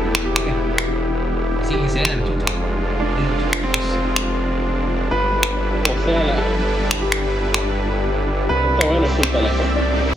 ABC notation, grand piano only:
X:1
M:4/4
L:1/8
Q:1/4=142
K:Flyd
V:1 name="Grand piano"
A G6- G | G3 z3 D2- | D C6- C | B3 z3 A2- |
A G6- G | B3 z3 d2 |]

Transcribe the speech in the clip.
puta weá. Así que se ven a la chucha. He dicho, O, o- sea, la. Pero esta weá no es culpa de la gente, pues,